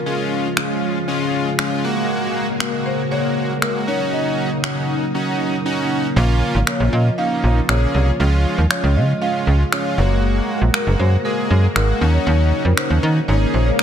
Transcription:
Already playing: string machine C#3
0.06 string machine F3 G#3 F4, analog polysynth G#3 C#4 F4, marimba G#4
0.57 analog polysynth G#3 C#4 F4, finger snap
1.08 analog polysynth G#3 C#4 F4
1.59 analog polysynth G#3 C#4 F4, finger snap
1.84 analog polysynth G#3 A#3 F#4, string machine A#3 F#4
2.60 analog polysynth G#3 A#3 F#4, marimba A#4, finger snap
2.86 marimba C5
3.11 analog polysynth G#3 A#3 F#4, marimba C#5
3.62 analog polysynth G#3 A#3 F#4, marimba A#4, finger snap
3.87 string machine F#3 A#3 D#4, analog polysynth C#4 D#4 F#4, marimba C#5
4.13 marimba D#5
4.64 analog polysynth C#4 D#4 F#4, finger snap
5.14 analog polysynth C#4 D#4 F#4
5.65 analog polysynth C#4 D#4 F#4
6.16 fm bass A#1, string machine F3 F4, analog polysynth A#3 C#4 F4
6.55 fm bass G#1
6.67 analog polysynth A#3 C#4 F4, marimba C#5, finger snap
6.80 fm bass A#1
6.93 fm bass A#2, marimba D#5
7.18 analog polysynth A#3 C#4 D#4, marimba F5
7.44 fm bass A#1
7.69 fm bass A#1, analog polysynth A#3 C#4 G#4, marimba C#5, finger snap
7.94 fm bass C2, marimba C#5
8.20 fm bass C#2, analog polysynth G#3 C#4 F4, string machine G#3
8.58 fm bass D#2
8.70 analog polysynth G#3 C#4 F4, marimba C#5, finger snap
8.83 fm bass C#2
8.96 fm bass C#3, marimba D#5
9.21 analog polysynth G#3 C#4 F4, marimba F5
9.47 fm bass C#2
9.72 analog polysynth G#3 C#4 F4, marimba C#5, finger snap
9.98 fm bass F#1, analog polysynth G#3 A#3 F#4, string machine A#3 F#4, marimba C#5
10.61 fm bass A#1
10.74 analog polysynth G#3 A#3 F#4, marimba A#4, finger snap
10.87 fm bass F#1
11.00 fm bass F#2, marimba C5
11.25 analog polysynth G#3 A#3 G#4, marimba A#4
11.50 fm bass F#2
11.63 marimba G#4
11.76 fm bass G#1, analog polysynth G#3 A#3 F#4, marimba A#4, finger snap
12.01 fm bass D#2, string machine C#3 F#3 D#4, analog polysynth C#4 D#4 F#4
12.14 marimba C#5
12.27 fm bass D#2, marimba C#5, swell
12.65 fm bass F2, marimba A#4
12.77 analog polysynth C#4 D#4 F#4, finger snap
12.90 fm bass D#2
13.03 fm bass D#3
13.28 fm bass G#1, string machine C#3 D#3 G#3, analog polysynth C#4 D#4 G#4, marimba C#5
13.54 fm bass A#1, marimba C5
13.67 marimba C#5
13.79 analog polysynth C#4 D#4, finger snap

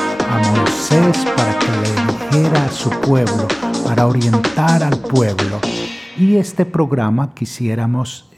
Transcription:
Already playing: analog synth bass G#1, analog synth pad G#3 D#4 A#4 C5, violin section D#4, analog polysynth D#4
0.08 shekere
0.20 analog synth bass G#2, synth arpeggio sound A#3, violin section D#4, analog polysynth D#4, kick, ride, tambourine, shekere
0.31 synth arpeggio sound C4, shekere
0.43 snare, open hi-hat, tambourine, shekere
0.55 analog synth bass D#2, synth arpeggio sound A#3, analog polysynth F4, violin section F4, snare, shekere
0.67 synth arpeggio sound C4, kick, snare, ride, tambourine, shekere
0.79 shekere
0.91 analog synth bass G#1, synth arpeggio sound A#3, open hi-hat, tambourine, shekere
1.02 synth arpeggio sound C4, shekere
1.14 violin section C4, analog polysynth C4, snare, ride, tambourine, shekere
1.26 synth arpeggio sound A#3, shekere
1.38 synth arpeggio sound C4, analog polysynth D#4, violin section D#4, snare, open hi-hat, tambourine, shekere
1.50 shekere
1.61 synth arpeggio sound A#3, snare, ride, tambourine, shekere
1.73 synth arpeggio sound C4, snare, tambourine, shekere
1.85 snare, open hi-hat, tambourine, shekere
1.96 synth arpeggio sound A#3, snare, tambourine, shekere
2.09 analog synth bass A#1, kick, tambourine, sub drop, shekere
2.20 synth arpeggio sound A#3, shekere
2.32 synth arpeggio sound C#4, open hi-hat, tambourine, shekere
2.44 analog synth bass A#1, snare, shekere
2.56 synth arpeggio sound A#3, kick, snare, tambourine, shekere
2.68 synth arpeggio sound C#4, closed hi-hat, shekere
2.79 analog synth bass A#1, open hi-hat, tambourine, shekere
2.91 synth arpeggio sound A#3, shekere
3.03 synth arpeggio sound C#4, kick, tambourine, shekere
3.15 analog synth bass A#1, snare, shekere
3.27 synth arpeggio sound A#3, open hi-hat, tambourine, shekere
3.39 synth arpeggio sound C#4, shekere
3.50 kick, snare, tambourine, shekere
3.62 analog synth bass A#1, synth arpeggio sound A#3, closed hi-hat, shekere
3.74 synth arpeggio sound C#4, open hi-hat, tambourine, shekere
3.86 shekere
3.98 synth arpeggio sound A#3, kick, tambourine, shekere
4.10 synth arpeggio sound C#4, shekere
4.21 snare, open hi-hat, tambourine, shekere
4.33 synth arpeggio sound A#3, snare, shekere
4.45 synth arpeggio sound C#4, kick, snare, tambourine, shekere
4.57 shekere
4.68 synth arpeggio sound A#3, open hi-hat, tambourine, shekere
4.80 synth arpeggio sound C#4, shekere
4.92 kick, tambourine, shekere
5.04 synth arpeggio sound A#3, shekere
5.16 synth arpeggio sound C#4, open hi-hat, tambourine, shekere
5.28 shekere
5.39 synth arpeggio sound A#3, kick, snare, tambourine, shekere
5.51 synth arpeggio sound C#4, snare, shekere
5.63 analog synth bass A#1, synth arpeggio sound A#3, kick, crash, shekere
5.75 shekere

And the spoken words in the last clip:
a Moisés para que le dijera a su pueblo, para orientar al pueblo. Y este programa quisiéramos